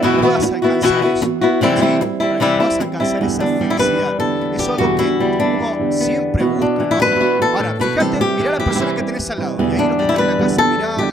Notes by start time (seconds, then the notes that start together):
0.02 B2 E3 B3 E4 F#4
0.13 E3 B3 E4 F#4
0.17 E3 B3 E4 F#4
0.22 B2 E3 B3 E4 F#4
0.41 B3 E4 F#4, muted nylon-string guitar stroke
0.62 B3 E4 F#4
0.81 B2 E3 B3 E4 F#4, muted nylon-string guitar stroke
1.02 B3 E4 F#4
1.21 E3 B3 E4 F#4, muted nylon-string guitar stroke
1.41 B3 E4 F#4
1.61 C3 E3 G3 C4 E4
1.72 E3 G3 C4 E4
1.77 E3 G3 C4 E4
1.81 C3 E3 G3 C4 E4
2.00 G3 C4 E4, muted nylon-string guitar stroke
2.20 G3 C4 E4
2.40 C3 E3 G3 C4 E4, muted nylon-string guitar stroke
2.60 G3 C4 E4
2.80 E3 G3 C4 E4, muted nylon-string guitar stroke
2.99 G3 C4 E4
3.19 E2 B2 D3 G3 B3 E4
3.39 D3 G3 B3 D4 E4
3.59 D3 G3 B3 E4
3.70 E4
3.79 D3 G3 B3 E4 B4
3.99 muted nylon-string guitar stroke
4.18 D3 G3 B3 E4 A4
4.41 B3
4.59 G4
4.78 E2 B2 D3 G3 B3 E4 F#4
4.99 D3 G3 B3 E4
5.19 D3 G3 B3 E4
5.39 D3 G3 B3 D4 E4
5.59 muted nylon-string guitar stroke
5.79 D3 G3 B3 E4
6.00 B3
6.39 B2 E3 B3 E4 F#4
6.59 B3 D4 E4 F#4
6.79 E3, muted nylon-string guitar stroke
6.91 E4
6.99 B3 E4 F#4 B4
7.06 E3 B3 E4 F#4
7.10 E3 B3 E4 F#4
7.15 E3 B3 E4 F#4
7.20 B2 E3 B3 E4 F#4
7.39 B3 E4 F#4 A4
7.59 A2, muted nylon-string guitar stroke
7.79 B2 B3 E4 F#4 B4
7.98 C3 E3 G3 C4 E4 A4
8.19 G3 C4 E4 G4
8.39 E3, muted nylon-string guitar stroke
8.59 G3 C4 E4 G4
8.66 E3 G3 C4 E4
8.70 E3 G3 C4 E4
8.75 E3 G3 C4 E4
8.79 C3 E3 G3 C4 E4
8.99 G3 C4 E4
9.18 muted nylon-string guitar stroke
9.38 G3 C4 E4
9.58 E2 B2 D3 G3 B3 E4
9.78 D3 G3 B3 D4 E4
9.98 G3, muted nylon-string guitar stroke
10.09 E4
10.18 D3 G3 B3 E4 B4
10.37 E2 B2 D3 G3 B3 E4
10.58 D3 G3 B3 E4 A4
10.77 muted nylon-string guitar stroke
10.96 D3 G3 B3 E4 G4